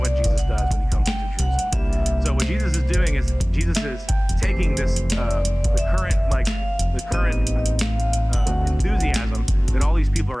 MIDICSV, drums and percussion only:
0, 0, Header, 1, 2, 480
1, 0, Start_track
1, 0, Tempo, 674157
1, 1230, Time_signature, 4, 2, 24, 8
1, 7365, End_track
2, 0, Start_track
2, 0, Title_t, "Drums"
2, 34, Note_on_c, 9, 42, 75
2, 105, Note_off_c, 9, 42, 0
2, 171, Note_on_c, 9, 42, 52
2, 179, Note_on_c, 9, 36, 81
2, 243, Note_off_c, 9, 42, 0
2, 250, Note_off_c, 9, 36, 0
2, 267, Note_on_c, 9, 42, 70
2, 339, Note_off_c, 9, 42, 0
2, 414, Note_on_c, 9, 42, 37
2, 486, Note_off_c, 9, 42, 0
2, 504, Note_on_c, 9, 36, 93
2, 509, Note_on_c, 9, 42, 75
2, 575, Note_off_c, 9, 36, 0
2, 580, Note_off_c, 9, 42, 0
2, 653, Note_on_c, 9, 42, 50
2, 655, Note_on_c, 9, 36, 95
2, 724, Note_off_c, 9, 42, 0
2, 726, Note_off_c, 9, 36, 0
2, 752, Note_on_c, 9, 42, 77
2, 764, Note_on_c, 9, 38, 102
2, 823, Note_off_c, 9, 42, 0
2, 836, Note_off_c, 9, 38, 0
2, 987, Note_on_c, 9, 42, 71
2, 1058, Note_off_c, 9, 42, 0
2, 1130, Note_on_c, 9, 42, 49
2, 1201, Note_off_c, 9, 42, 0
2, 1229, Note_on_c, 9, 42, 73
2, 1230, Note_on_c, 9, 36, 115
2, 1300, Note_off_c, 9, 42, 0
2, 1301, Note_off_c, 9, 36, 0
2, 1372, Note_on_c, 9, 42, 32
2, 1443, Note_off_c, 9, 42, 0
2, 1467, Note_on_c, 9, 42, 70
2, 1538, Note_off_c, 9, 42, 0
2, 1607, Note_on_c, 9, 42, 59
2, 1678, Note_off_c, 9, 42, 0
2, 1707, Note_on_c, 9, 42, 77
2, 1722, Note_on_c, 9, 38, 105
2, 1778, Note_off_c, 9, 42, 0
2, 1794, Note_off_c, 9, 38, 0
2, 1851, Note_on_c, 9, 42, 33
2, 1922, Note_off_c, 9, 42, 0
2, 1950, Note_on_c, 9, 42, 77
2, 2021, Note_off_c, 9, 42, 0
2, 2090, Note_on_c, 9, 42, 54
2, 2098, Note_on_c, 9, 36, 78
2, 2161, Note_off_c, 9, 42, 0
2, 2169, Note_off_c, 9, 36, 0
2, 2183, Note_on_c, 9, 42, 73
2, 2254, Note_off_c, 9, 42, 0
2, 2334, Note_on_c, 9, 42, 36
2, 2405, Note_off_c, 9, 42, 0
2, 2423, Note_on_c, 9, 36, 93
2, 2427, Note_on_c, 9, 42, 81
2, 2495, Note_off_c, 9, 36, 0
2, 2498, Note_off_c, 9, 42, 0
2, 2569, Note_on_c, 9, 42, 52
2, 2640, Note_off_c, 9, 42, 0
2, 2669, Note_on_c, 9, 42, 82
2, 2681, Note_on_c, 9, 38, 99
2, 2740, Note_off_c, 9, 42, 0
2, 2752, Note_off_c, 9, 38, 0
2, 2910, Note_on_c, 9, 42, 73
2, 2914, Note_on_c, 9, 36, 85
2, 2981, Note_off_c, 9, 42, 0
2, 2986, Note_off_c, 9, 36, 0
2, 3056, Note_on_c, 9, 42, 50
2, 3127, Note_off_c, 9, 42, 0
2, 3151, Note_on_c, 9, 36, 117
2, 3152, Note_on_c, 9, 42, 83
2, 3222, Note_off_c, 9, 36, 0
2, 3223, Note_off_c, 9, 42, 0
2, 3296, Note_on_c, 9, 42, 31
2, 3367, Note_off_c, 9, 42, 0
2, 3396, Note_on_c, 9, 42, 66
2, 3467, Note_off_c, 9, 42, 0
2, 3534, Note_on_c, 9, 42, 60
2, 3605, Note_off_c, 9, 42, 0
2, 3630, Note_on_c, 9, 42, 75
2, 3645, Note_on_c, 9, 38, 92
2, 3701, Note_off_c, 9, 42, 0
2, 3717, Note_off_c, 9, 38, 0
2, 3778, Note_on_c, 9, 42, 35
2, 3849, Note_off_c, 9, 42, 0
2, 3880, Note_on_c, 9, 42, 72
2, 3952, Note_off_c, 9, 42, 0
2, 4018, Note_on_c, 9, 42, 52
2, 4021, Note_on_c, 9, 36, 88
2, 4089, Note_off_c, 9, 42, 0
2, 4092, Note_off_c, 9, 36, 0
2, 4111, Note_on_c, 9, 42, 75
2, 4183, Note_off_c, 9, 42, 0
2, 4257, Note_on_c, 9, 42, 36
2, 4328, Note_off_c, 9, 42, 0
2, 4344, Note_on_c, 9, 36, 91
2, 4349, Note_on_c, 9, 42, 85
2, 4415, Note_off_c, 9, 36, 0
2, 4420, Note_off_c, 9, 42, 0
2, 4495, Note_on_c, 9, 36, 107
2, 4497, Note_on_c, 9, 42, 46
2, 4566, Note_off_c, 9, 36, 0
2, 4568, Note_off_c, 9, 42, 0
2, 4595, Note_on_c, 9, 42, 73
2, 4607, Note_on_c, 9, 38, 102
2, 4666, Note_off_c, 9, 42, 0
2, 4678, Note_off_c, 9, 38, 0
2, 4837, Note_on_c, 9, 42, 67
2, 4908, Note_off_c, 9, 42, 0
2, 4976, Note_on_c, 9, 42, 45
2, 5047, Note_off_c, 9, 42, 0
2, 5068, Note_on_c, 9, 36, 101
2, 5071, Note_on_c, 9, 42, 77
2, 5140, Note_off_c, 9, 36, 0
2, 5142, Note_off_c, 9, 42, 0
2, 5214, Note_on_c, 9, 42, 28
2, 5286, Note_off_c, 9, 42, 0
2, 5317, Note_on_c, 9, 42, 72
2, 5388, Note_off_c, 9, 42, 0
2, 5451, Note_on_c, 9, 42, 60
2, 5522, Note_off_c, 9, 42, 0
2, 5547, Note_on_c, 9, 42, 79
2, 5563, Note_on_c, 9, 38, 99
2, 5618, Note_off_c, 9, 42, 0
2, 5634, Note_off_c, 9, 38, 0
2, 5693, Note_on_c, 9, 42, 36
2, 5764, Note_off_c, 9, 42, 0
2, 5791, Note_on_c, 9, 42, 69
2, 5862, Note_off_c, 9, 42, 0
2, 5931, Note_on_c, 9, 42, 50
2, 5937, Note_on_c, 9, 36, 83
2, 6003, Note_off_c, 9, 42, 0
2, 6008, Note_off_c, 9, 36, 0
2, 6029, Note_on_c, 9, 42, 75
2, 6100, Note_off_c, 9, 42, 0
2, 6174, Note_on_c, 9, 42, 36
2, 6245, Note_off_c, 9, 42, 0
2, 6261, Note_on_c, 9, 36, 87
2, 6268, Note_on_c, 9, 42, 77
2, 6333, Note_off_c, 9, 36, 0
2, 6339, Note_off_c, 9, 42, 0
2, 6411, Note_on_c, 9, 42, 46
2, 6482, Note_off_c, 9, 42, 0
2, 6509, Note_on_c, 9, 42, 82
2, 6521, Note_on_c, 9, 38, 102
2, 6580, Note_off_c, 9, 42, 0
2, 6592, Note_off_c, 9, 38, 0
2, 6657, Note_on_c, 9, 42, 34
2, 6728, Note_off_c, 9, 42, 0
2, 6750, Note_on_c, 9, 42, 69
2, 6751, Note_on_c, 9, 36, 88
2, 6822, Note_off_c, 9, 36, 0
2, 6822, Note_off_c, 9, 42, 0
2, 6891, Note_on_c, 9, 42, 43
2, 6893, Note_on_c, 9, 36, 91
2, 6963, Note_off_c, 9, 42, 0
2, 6964, Note_off_c, 9, 36, 0
2, 6987, Note_on_c, 9, 36, 100
2, 6987, Note_on_c, 9, 42, 80
2, 7058, Note_off_c, 9, 42, 0
2, 7059, Note_off_c, 9, 36, 0
2, 7234, Note_on_c, 9, 42, 73
2, 7305, Note_off_c, 9, 42, 0
2, 7365, End_track
0, 0, End_of_file